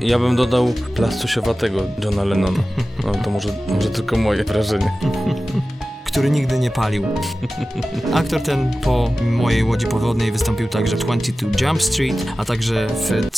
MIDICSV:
0, 0, Header, 1, 5, 480
1, 0, Start_track
1, 0, Tempo, 336511
1, 605, Time_signature, 4, 2, 24, 8
1, 18954, End_track
2, 0, Start_track
2, 0, Title_t, "Grand piano"
2, 0, Program_c, 0, 0
2, 0, Note_on_c, 0, 75, 88
2, 366, Note_off_c, 0, 75, 0
2, 417, Note_on_c, 0, 71, 69
2, 592, Note_on_c, 0, 73, 80
2, 603, Note_off_c, 0, 71, 0
2, 1045, Note_off_c, 0, 73, 0
2, 1391, Note_on_c, 0, 54, 60
2, 1396, Note_on_c, 0, 56, 51
2, 1400, Note_on_c, 0, 59, 53
2, 1402, Note_on_c, 0, 74, 64
2, 1418, Note_on_c, 0, 62, 60
2, 1547, Note_off_c, 0, 54, 0
2, 1550, Note_off_c, 0, 56, 0
2, 1552, Note_off_c, 0, 59, 0
2, 1558, Note_off_c, 0, 74, 0
2, 1561, Note_off_c, 0, 62, 0
2, 1597, Note_on_c, 0, 78, 74
2, 2040, Note_on_c, 0, 76, 72
2, 2075, Note_off_c, 0, 78, 0
2, 2515, Note_on_c, 0, 75, 75
2, 2537, Note_off_c, 0, 76, 0
2, 3315, Note_on_c, 0, 54, 67
2, 3319, Note_on_c, 0, 57, 55
2, 3329, Note_on_c, 0, 61, 60
2, 3338, Note_on_c, 0, 63, 74
2, 3469, Note_off_c, 0, 54, 0
2, 3471, Note_off_c, 0, 57, 0
2, 3476, Note_off_c, 0, 61, 0
2, 3481, Note_off_c, 0, 63, 0
2, 3902, Note_off_c, 0, 75, 0
2, 4477, Note_on_c, 0, 78, 85
2, 4775, Note_off_c, 0, 78, 0
2, 4775, Note_on_c, 0, 76, 76
2, 4847, Note_off_c, 0, 76, 0
2, 4962, Note_on_c, 0, 75, 73
2, 5242, Note_on_c, 0, 54, 65
2, 5252, Note_on_c, 0, 57, 61
2, 5262, Note_on_c, 0, 61, 65
2, 5266, Note_on_c, 0, 63, 71
2, 5392, Note_off_c, 0, 54, 0
2, 5397, Note_off_c, 0, 57, 0
2, 5402, Note_off_c, 0, 61, 0
2, 5404, Note_off_c, 0, 63, 0
2, 5436, Note_off_c, 0, 75, 0
2, 5444, Note_on_c, 0, 73, 73
2, 5897, Note_off_c, 0, 73, 0
2, 5918, Note_on_c, 0, 73, 71
2, 6394, Note_off_c, 0, 73, 0
2, 6395, Note_on_c, 0, 75, 90
2, 6665, Note_off_c, 0, 75, 0
2, 6686, Note_on_c, 0, 78, 79
2, 6856, Note_off_c, 0, 78, 0
2, 6869, Note_on_c, 0, 81, 77
2, 7152, Note_on_c, 0, 54, 66
2, 7154, Note_on_c, 0, 69, 59
2, 7164, Note_on_c, 0, 60, 54
2, 7175, Note_on_c, 0, 63, 65
2, 7302, Note_off_c, 0, 81, 0
2, 7356, Note_on_c, 0, 80, 79
2, 7768, Note_off_c, 0, 54, 0
2, 7769, Note_off_c, 0, 69, 0
2, 7774, Note_off_c, 0, 60, 0
2, 7779, Note_off_c, 0, 63, 0
2, 8070, Note_off_c, 0, 80, 0
2, 8283, Note_on_c, 0, 80, 90
2, 8763, Note_on_c, 0, 52, 52
2, 8766, Note_on_c, 0, 56, 43
2, 8774, Note_on_c, 0, 59, 51
2, 8774, Note_on_c, 0, 76, 79
2, 8775, Note_off_c, 0, 80, 0
2, 8784, Note_on_c, 0, 63, 58
2, 9037, Note_off_c, 0, 52, 0
2, 9038, Note_off_c, 0, 56, 0
2, 9042, Note_off_c, 0, 59, 0
2, 9047, Note_off_c, 0, 63, 0
2, 9213, Note_off_c, 0, 76, 0
2, 9252, Note_on_c, 0, 75, 83
2, 9557, Note_on_c, 0, 73, 77
2, 9560, Note_off_c, 0, 75, 0
2, 10030, Note_on_c, 0, 75, 84
2, 10035, Note_on_c, 0, 52, 59
2, 10040, Note_on_c, 0, 56, 57
2, 10045, Note_off_c, 0, 73, 0
2, 10057, Note_on_c, 0, 58, 55
2, 10061, Note_on_c, 0, 61, 66
2, 10186, Note_off_c, 0, 52, 0
2, 10188, Note_off_c, 0, 56, 0
2, 10197, Note_off_c, 0, 58, 0
2, 10199, Note_off_c, 0, 61, 0
2, 10206, Note_off_c, 0, 75, 0
2, 10208, Note_on_c, 0, 82, 98
2, 10650, Note_off_c, 0, 82, 0
2, 10712, Note_on_c, 0, 78, 77
2, 11142, Note_off_c, 0, 78, 0
2, 11175, Note_on_c, 0, 76, 89
2, 11456, Note_on_c, 0, 75, 76
2, 11457, Note_on_c, 0, 52, 77
2, 11457, Note_on_c, 0, 56, 64
2, 11470, Note_on_c, 0, 58, 72
2, 11481, Note_off_c, 0, 76, 0
2, 11484, Note_on_c, 0, 61, 83
2, 11616, Note_off_c, 0, 56, 0
2, 11617, Note_off_c, 0, 52, 0
2, 11623, Note_off_c, 0, 58, 0
2, 11630, Note_off_c, 0, 61, 0
2, 11926, Note_on_c, 0, 76, 80
2, 11954, Note_off_c, 0, 75, 0
2, 12114, Note_off_c, 0, 76, 0
2, 12130, Note_on_c, 0, 78, 86
2, 12570, Note_off_c, 0, 78, 0
2, 12612, Note_on_c, 0, 75, 83
2, 13074, Note_on_c, 0, 73, 81
2, 13099, Note_off_c, 0, 75, 0
2, 13375, Note_on_c, 0, 51, 63
2, 13386, Note_on_c, 0, 54, 64
2, 13394, Note_on_c, 0, 57, 55
2, 13401, Note_on_c, 0, 61, 67
2, 13536, Note_off_c, 0, 51, 0
2, 13541, Note_off_c, 0, 54, 0
2, 13545, Note_off_c, 0, 57, 0
2, 13549, Note_off_c, 0, 61, 0
2, 13807, Note_off_c, 0, 73, 0
2, 13886, Note_on_c, 0, 71, 71
2, 14031, Note_on_c, 0, 52, 47
2, 14037, Note_off_c, 0, 71, 0
2, 14037, Note_on_c, 0, 68, 82
2, 14047, Note_on_c, 0, 56, 43
2, 14051, Note_on_c, 0, 59, 43
2, 14063, Note_on_c, 0, 63, 49
2, 14310, Note_off_c, 0, 52, 0
2, 14318, Note_off_c, 0, 56, 0
2, 14320, Note_off_c, 0, 59, 0
2, 14326, Note_off_c, 0, 63, 0
2, 14484, Note_off_c, 0, 68, 0
2, 14552, Note_on_c, 0, 68, 73
2, 14847, Note_on_c, 0, 70, 82
2, 14850, Note_off_c, 0, 68, 0
2, 15315, Note_on_c, 0, 52, 69
2, 15330, Note_on_c, 0, 56, 64
2, 15333, Note_on_c, 0, 58, 65
2, 15344, Note_on_c, 0, 64, 72
2, 15739, Note_off_c, 0, 70, 0
2, 15929, Note_off_c, 0, 52, 0
2, 15937, Note_off_c, 0, 56, 0
2, 15938, Note_off_c, 0, 58, 0
2, 15943, Note_off_c, 0, 64, 0
2, 16316, Note_on_c, 0, 73, 65
2, 16460, Note_off_c, 0, 73, 0
2, 16463, Note_on_c, 0, 71, 68
2, 16749, Note_off_c, 0, 71, 0
2, 16763, Note_on_c, 0, 69, 69
2, 17244, Note_on_c, 0, 51, 57
2, 17253, Note_on_c, 0, 54, 52
2, 17257, Note_on_c, 0, 57, 49
2, 17265, Note_on_c, 0, 61, 69
2, 17363, Note_off_c, 0, 69, 0
2, 17391, Note_off_c, 0, 51, 0
2, 17396, Note_off_c, 0, 54, 0
2, 17398, Note_off_c, 0, 57, 0
2, 17402, Note_off_c, 0, 61, 0
2, 18204, Note_on_c, 0, 74, 85
2, 18356, Note_on_c, 0, 55, 56
2, 18364, Note_off_c, 0, 74, 0
2, 18366, Note_on_c, 0, 57, 56
2, 18373, Note_on_c, 0, 60, 52
2, 18384, Note_on_c, 0, 63, 64
2, 18401, Note_on_c, 0, 73, 69
2, 18634, Note_off_c, 0, 55, 0
2, 18639, Note_off_c, 0, 57, 0
2, 18643, Note_off_c, 0, 60, 0
2, 18648, Note_off_c, 0, 63, 0
2, 18668, Note_on_c, 0, 54, 58
2, 18679, Note_off_c, 0, 73, 0
2, 18683, Note_on_c, 0, 56, 55
2, 18686, Note_on_c, 0, 59, 55
2, 18691, Note_on_c, 0, 71, 81
2, 18692, Note_on_c, 0, 62, 64
2, 18954, Note_off_c, 0, 54, 0
2, 18954, Note_off_c, 0, 56, 0
2, 18954, Note_off_c, 0, 59, 0
2, 18954, Note_off_c, 0, 62, 0
2, 18954, Note_off_c, 0, 71, 0
2, 18954, End_track
3, 0, Start_track
3, 0, Title_t, "Upright bass"
3, 0, Program_c, 1, 32
3, 129, Note_on_c, 1, 42, 78
3, 592, Note_off_c, 1, 42, 0
3, 610, Note_on_c, 1, 40, 69
3, 1073, Note_off_c, 1, 40, 0
3, 1087, Note_on_c, 1, 37, 75
3, 1552, Note_off_c, 1, 37, 0
3, 1575, Note_on_c, 1, 38, 69
3, 2035, Note_off_c, 1, 38, 0
3, 2059, Note_on_c, 1, 40, 78
3, 2518, Note_off_c, 1, 40, 0
3, 2535, Note_on_c, 1, 35, 73
3, 2815, Note_off_c, 1, 35, 0
3, 3014, Note_on_c, 1, 39, 84
3, 3475, Note_off_c, 1, 39, 0
3, 3501, Note_on_c, 1, 42, 68
3, 3958, Note_off_c, 1, 42, 0
3, 3977, Note_on_c, 1, 35, 74
3, 4436, Note_off_c, 1, 35, 0
3, 4454, Note_on_c, 1, 39, 78
3, 4914, Note_off_c, 1, 39, 0
3, 4941, Note_on_c, 1, 37, 84
3, 5398, Note_off_c, 1, 37, 0
3, 5421, Note_on_c, 1, 35, 70
3, 5877, Note_off_c, 1, 35, 0
3, 5898, Note_on_c, 1, 37, 83
3, 6355, Note_off_c, 1, 37, 0
3, 6371, Note_on_c, 1, 39, 70
3, 6832, Note_off_c, 1, 39, 0
3, 6848, Note_on_c, 1, 42, 79
3, 7130, Note_off_c, 1, 42, 0
3, 7324, Note_on_c, 1, 44, 70
3, 7788, Note_off_c, 1, 44, 0
3, 7801, Note_on_c, 1, 48, 83
3, 8266, Note_off_c, 1, 48, 0
3, 8282, Note_on_c, 1, 49, 69
3, 8746, Note_off_c, 1, 49, 0
3, 8769, Note_on_c, 1, 44, 77
3, 9049, Note_off_c, 1, 44, 0
3, 9245, Note_on_c, 1, 47, 70
3, 9527, Note_off_c, 1, 47, 0
3, 9721, Note_on_c, 1, 44, 81
3, 10005, Note_off_c, 1, 44, 0
3, 10211, Note_on_c, 1, 42, 77
3, 10670, Note_off_c, 1, 42, 0
3, 10688, Note_on_c, 1, 40, 75
3, 11148, Note_off_c, 1, 40, 0
3, 11161, Note_on_c, 1, 39, 74
3, 11625, Note_off_c, 1, 39, 0
3, 11645, Note_on_c, 1, 37, 88
3, 12107, Note_off_c, 1, 37, 0
3, 12119, Note_on_c, 1, 35, 82
3, 12583, Note_off_c, 1, 35, 0
3, 12605, Note_on_c, 1, 33, 88
3, 13067, Note_off_c, 1, 33, 0
3, 13090, Note_on_c, 1, 30, 67
3, 13549, Note_off_c, 1, 30, 0
3, 13565, Note_on_c, 1, 35, 87
3, 14027, Note_off_c, 1, 35, 0
3, 14049, Note_on_c, 1, 37, 73
3, 14509, Note_off_c, 1, 37, 0
3, 14530, Note_on_c, 1, 40, 74
3, 14810, Note_off_c, 1, 40, 0
3, 15027, Note_on_c, 1, 42, 67
3, 15479, Note_off_c, 1, 42, 0
3, 15491, Note_on_c, 1, 46, 80
3, 15951, Note_off_c, 1, 46, 0
3, 15965, Note_on_c, 1, 47, 76
3, 16428, Note_off_c, 1, 47, 0
3, 16450, Note_on_c, 1, 42, 79
3, 16911, Note_off_c, 1, 42, 0
3, 16928, Note_on_c, 1, 35, 68
3, 17390, Note_off_c, 1, 35, 0
3, 17405, Note_on_c, 1, 33, 88
3, 17869, Note_off_c, 1, 33, 0
3, 17890, Note_on_c, 1, 28, 72
3, 18351, Note_off_c, 1, 28, 0
3, 18372, Note_on_c, 1, 30, 70
3, 18832, Note_off_c, 1, 30, 0
3, 18856, Note_on_c, 1, 32, 78
3, 18954, Note_off_c, 1, 32, 0
3, 18954, End_track
4, 0, Start_track
4, 0, Title_t, "Muted upright bass strokes"
4, 2825, Note_on_c, 9, 29, 32
4, 2968, Note_off_c, 9, 29, 0
4, 7152, Note_on_c, 9, 29, 35
4, 7294, Note_off_c, 9, 29, 0
4, 9066, Note_on_c, 9, 29, 34
4, 9209, Note_off_c, 9, 29, 0
4, 9545, Note_on_c, 9, 29, 36
4, 9688, Note_off_c, 9, 29, 0
4, 10027, Note_on_c, 9, 29, 39
4, 10170, Note_off_c, 9, 29, 0
4, 14838, Note_on_c, 9, 29, 37
4, 14981, Note_off_c, 9, 29, 0
4, 18954, End_track
5, 0, Start_track
5, 0, Title_t, "Drums"
5, 124, Note_on_c, 9, 44, 47
5, 124, Note_on_c, 9, 51, 57
5, 131, Note_on_c, 9, 36, 15
5, 267, Note_off_c, 9, 44, 0
5, 267, Note_off_c, 9, 51, 0
5, 274, Note_off_c, 9, 36, 0
5, 611, Note_on_c, 9, 36, 25
5, 613, Note_on_c, 9, 51, 46
5, 753, Note_off_c, 9, 36, 0
5, 755, Note_off_c, 9, 51, 0
5, 779, Note_on_c, 9, 38, 26
5, 921, Note_off_c, 9, 38, 0
5, 933, Note_on_c, 9, 38, 39
5, 1075, Note_off_c, 9, 38, 0
5, 1088, Note_on_c, 9, 44, 53
5, 1088, Note_on_c, 9, 51, 55
5, 1090, Note_on_c, 9, 36, 21
5, 1230, Note_off_c, 9, 44, 0
5, 1230, Note_off_c, 9, 51, 0
5, 1233, Note_off_c, 9, 36, 0
5, 1391, Note_on_c, 9, 51, 40
5, 1534, Note_off_c, 9, 51, 0
5, 1572, Note_on_c, 9, 36, 22
5, 1576, Note_on_c, 9, 51, 55
5, 1715, Note_off_c, 9, 36, 0
5, 1719, Note_off_c, 9, 51, 0
5, 2056, Note_on_c, 9, 36, 17
5, 2061, Note_on_c, 9, 44, 52
5, 2061, Note_on_c, 9, 51, 58
5, 2199, Note_off_c, 9, 36, 0
5, 2204, Note_off_c, 9, 44, 0
5, 2204, Note_off_c, 9, 51, 0
5, 2372, Note_on_c, 9, 51, 43
5, 2514, Note_off_c, 9, 51, 0
5, 2539, Note_on_c, 9, 36, 22
5, 2550, Note_on_c, 9, 51, 46
5, 2682, Note_off_c, 9, 36, 0
5, 2692, Note_off_c, 9, 51, 0
5, 3019, Note_on_c, 9, 36, 23
5, 3021, Note_on_c, 9, 44, 48
5, 3021, Note_on_c, 9, 51, 58
5, 3161, Note_off_c, 9, 36, 0
5, 3164, Note_off_c, 9, 44, 0
5, 3164, Note_off_c, 9, 51, 0
5, 3344, Note_on_c, 9, 51, 39
5, 3486, Note_off_c, 9, 51, 0
5, 3503, Note_on_c, 9, 36, 22
5, 3519, Note_on_c, 9, 51, 61
5, 3646, Note_off_c, 9, 36, 0
5, 3662, Note_off_c, 9, 51, 0
5, 3981, Note_on_c, 9, 36, 19
5, 3984, Note_on_c, 9, 44, 46
5, 3984, Note_on_c, 9, 51, 54
5, 4124, Note_off_c, 9, 36, 0
5, 4126, Note_off_c, 9, 44, 0
5, 4126, Note_off_c, 9, 51, 0
5, 4302, Note_on_c, 9, 51, 43
5, 4444, Note_off_c, 9, 51, 0
5, 4461, Note_on_c, 9, 36, 19
5, 4472, Note_on_c, 9, 51, 50
5, 4603, Note_off_c, 9, 36, 0
5, 4615, Note_off_c, 9, 51, 0
5, 4941, Note_on_c, 9, 36, 20
5, 4956, Note_on_c, 9, 44, 50
5, 4956, Note_on_c, 9, 51, 61
5, 5084, Note_off_c, 9, 36, 0
5, 5099, Note_off_c, 9, 44, 0
5, 5099, Note_off_c, 9, 51, 0
5, 5257, Note_on_c, 9, 51, 42
5, 5399, Note_off_c, 9, 51, 0
5, 5422, Note_on_c, 9, 36, 20
5, 5429, Note_on_c, 9, 51, 62
5, 5565, Note_off_c, 9, 36, 0
5, 5572, Note_off_c, 9, 51, 0
5, 5898, Note_on_c, 9, 36, 22
5, 5914, Note_on_c, 9, 44, 45
5, 5914, Note_on_c, 9, 51, 59
5, 6041, Note_off_c, 9, 36, 0
5, 6057, Note_off_c, 9, 44, 0
5, 6057, Note_off_c, 9, 51, 0
5, 6220, Note_on_c, 9, 51, 40
5, 6363, Note_off_c, 9, 51, 0
5, 6373, Note_on_c, 9, 36, 17
5, 6379, Note_on_c, 9, 51, 54
5, 6516, Note_off_c, 9, 36, 0
5, 6521, Note_off_c, 9, 51, 0
5, 6850, Note_on_c, 9, 36, 18
5, 6856, Note_on_c, 9, 44, 49
5, 6856, Note_on_c, 9, 51, 62
5, 6992, Note_off_c, 9, 36, 0
5, 6999, Note_off_c, 9, 44, 0
5, 6999, Note_off_c, 9, 51, 0
5, 7163, Note_on_c, 9, 51, 44
5, 7306, Note_off_c, 9, 51, 0
5, 7325, Note_on_c, 9, 36, 24
5, 7327, Note_on_c, 9, 51, 53
5, 7468, Note_off_c, 9, 36, 0
5, 7470, Note_off_c, 9, 51, 0
5, 7807, Note_on_c, 9, 36, 21
5, 7811, Note_on_c, 9, 44, 47
5, 7811, Note_on_c, 9, 51, 62
5, 7950, Note_off_c, 9, 36, 0
5, 7954, Note_off_c, 9, 44, 0
5, 7954, Note_off_c, 9, 51, 0
5, 8123, Note_on_c, 9, 51, 42
5, 8265, Note_off_c, 9, 51, 0
5, 8288, Note_on_c, 9, 36, 15
5, 8294, Note_on_c, 9, 51, 54
5, 8430, Note_off_c, 9, 36, 0
5, 8437, Note_off_c, 9, 51, 0
5, 8768, Note_on_c, 9, 36, 20
5, 8781, Note_on_c, 9, 44, 51
5, 8781, Note_on_c, 9, 51, 66
5, 8911, Note_off_c, 9, 36, 0
5, 8924, Note_off_c, 9, 44, 0
5, 8924, Note_off_c, 9, 51, 0
5, 9087, Note_on_c, 9, 51, 38
5, 9230, Note_off_c, 9, 51, 0
5, 9250, Note_on_c, 9, 36, 21
5, 9262, Note_on_c, 9, 51, 53
5, 9393, Note_off_c, 9, 36, 0
5, 9405, Note_off_c, 9, 51, 0
5, 9729, Note_on_c, 9, 36, 22
5, 9738, Note_on_c, 9, 44, 51
5, 9738, Note_on_c, 9, 51, 56
5, 9872, Note_off_c, 9, 36, 0
5, 9881, Note_off_c, 9, 44, 0
5, 9881, Note_off_c, 9, 51, 0
5, 10207, Note_on_c, 9, 36, 19
5, 10217, Note_on_c, 9, 51, 49
5, 10350, Note_off_c, 9, 36, 0
5, 10359, Note_off_c, 9, 51, 0
5, 10686, Note_on_c, 9, 36, 23
5, 10694, Note_on_c, 9, 44, 54
5, 10694, Note_on_c, 9, 51, 64
5, 10829, Note_off_c, 9, 36, 0
5, 10836, Note_off_c, 9, 44, 0
5, 10836, Note_off_c, 9, 51, 0
5, 10989, Note_on_c, 9, 51, 41
5, 11132, Note_off_c, 9, 51, 0
5, 11158, Note_on_c, 9, 51, 62
5, 11161, Note_on_c, 9, 36, 17
5, 11300, Note_off_c, 9, 51, 0
5, 11304, Note_off_c, 9, 36, 0
5, 11320, Note_on_c, 9, 38, 28
5, 11462, Note_off_c, 9, 38, 0
5, 11487, Note_on_c, 9, 38, 39
5, 11629, Note_off_c, 9, 38, 0
5, 11643, Note_on_c, 9, 36, 16
5, 11645, Note_on_c, 9, 44, 54
5, 11645, Note_on_c, 9, 51, 62
5, 11786, Note_off_c, 9, 36, 0
5, 11787, Note_off_c, 9, 44, 0
5, 11787, Note_off_c, 9, 51, 0
5, 11951, Note_on_c, 9, 51, 44
5, 12094, Note_off_c, 9, 51, 0
5, 12124, Note_on_c, 9, 36, 18
5, 12127, Note_on_c, 9, 51, 54
5, 12267, Note_off_c, 9, 36, 0
5, 12269, Note_off_c, 9, 51, 0
5, 12444, Note_on_c, 9, 51, 47
5, 12586, Note_off_c, 9, 51, 0
5, 12605, Note_on_c, 9, 36, 23
5, 12608, Note_on_c, 9, 44, 56
5, 12608, Note_on_c, 9, 51, 61
5, 12748, Note_off_c, 9, 36, 0
5, 12751, Note_off_c, 9, 44, 0
5, 12751, Note_off_c, 9, 51, 0
5, 12925, Note_on_c, 9, 51, 38
5, 13067, Note_off_c, 9, 51, 0
5, 13088, Note_on_c, 9, 36, 22
5, 13091, Note_on_c, 9, 51, 57
5, 13231, Note_off_c, 9, 36, 0
5, 13233, Note_off_c, 9, 51, 0
5, 13561, Note_on_c, 9, 44, 50
5, 13561, Note_on_c, 9, 51, 61
5, 13569, Note_on_c, 9, 36, 16
5, 13704, Note_off_c, 9, 44, 0
5, 13704, Note_off_c, 9, 51, 0
5, 13712, Note_off_c, 9, 36, 0
5, 14051, Note_on_c, 9, 36, 18
5, 14053, Note_on_c, 9, 51, 52
5, 14194, Note_off_c, 9, 36, 0
5, 14196, Note_off_c, 9, 51, 0
5, 14534, Note_on_c, 9, 36, 23
5, 14542, Note_on_c, 9, 44, 50
5, 14542, Note_on_c, 9, 51, 59
5, 14677, Note_off_c, 9, 36, 0
5, 14685, Note_off_c, 9, 44, 0
5, 14685, Note_off_c, 9, 51, 0
5, 14841, Note_on_c, 9, 36, 74
5, 14843, Note_on_c, 9, 51, 62
5, 14984, Note_off_c, 9, 36, 0
5, 14986, Note_off_c, 9, 51, 0
5, 15492, Note_on_c, 9, 44, 49
5, 15492, Note_on_c, 9, 51, 53
5, 15493, Note_on_c, 9, 36, 17
5, 15634, Note_off_c, 9, 44, 0
5, 15634, Note_off_c, 9, 51, 0
5, 15635, Note_off_c, 9, 36, 0
5, 15802, Note_on_c, 9, 51, 47
5, 15945, Note_off_c, 9, 51, 0
5, 15971, Note_on_c, 9, 36, 17
5, 15975, Note_on_c, 9, 51, 55
5, 16114, Note_off_c, 9, 36, 0
5, 16117, Note_off_c, 9, 51, 0
5, 16449, Note_on_c, 9, 36, 22
5, 16449, Note_on_c, 9, 44, 45
5, 16449, Note_on_c, 9, 51, 66
5, 16592, Note_off_c, 9, 36, 0
5, 16592, Note_off_c, 9, 44, 0
5, 16592, Note_off_c, 9, 51, 0
5, 16759, Note_on_c, 9, 38, 50
5, 16761, Note_on_c, 9, 51, 40
5, 16902, Note_off_c, 9, 38, 0
5, 16903, Note_off_c, 9, 51, 0
5, 16928, Note_on_c, 9, 36, 21
5, 16929, Note_on_c, 9, 51, 57
5, 17070, Note_off_c, 9, 36, 0
5, 17071, Note_off_c, 9, 51, 0
5, 17239, Note_on_c, 9, 38, 45
5, 17382, Note_off_c, 9, 38, 0
5, 17410, Note_on_c, 9, 36, 18
5, 17413, Note_on_c, 9, 44, 53
5, 17413, Note_on_c, 9, 51, 63
5, 17552, Note_off_c, 9, 36, 0
5, 17556, Note_off_c, 9, 44, 0
5, 17556, Note_off_c, 9, 51, 0
5, 17720, Note_on_c, 9, 51, 42
5, 17863, Note_off_c, 9, 51, 0
5, 17893, Note_on_c, 9, 36, 16
5, 17899, Note_on_c, 9, 51, 54
5, 18036, Note_off_c, 9, 36, 0
5, 18041, Note_off_c, 9, 51, 0
5, 18376, Note_on_c, 9, 36, 20
5, 18382, Note_on_c, 9, 44, 53
5, 18382, Note_on_c, 9, 51, 59
5, 18518, Note_off_c, 9, 36, 0
5, 18524, Note_off_c, 9, 44, 0
5, 18524, Note_off_c, 9, 51, 0
5, 18690, Note_on_c, 9, 51, 43
5, 18833, Note_off_c, 9, 51, 0
5, 18857, Note_on_c, 9, 36, 22
5, 18864, Note_on_c, 9, 51, 63
5, 18954, Note_off_c, 9, 36, 0
5, 18954, Note_off_c, 9, 51, 0
5, 18954, End_track
0, 0, End_of_file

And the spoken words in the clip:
E, ja bym dodał plastosiowatego Johna Lennona. No to może, może tylko moje wrażenie. który nigdy nie palił. Aktor ten po mojej łodzi podwodnej wystąpił także w 22 Jump Street, a także w